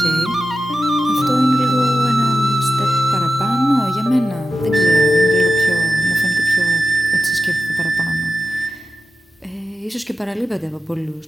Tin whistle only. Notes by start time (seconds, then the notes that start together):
Already playing: F6
0.26 C6
0.34 D6
0.41 C6
0.51 A#5
0.56 C6
0.73 D6
0.82 E6
0.89 D6
0.99 C6
1.05 D6
1.22 E6
4.73 A6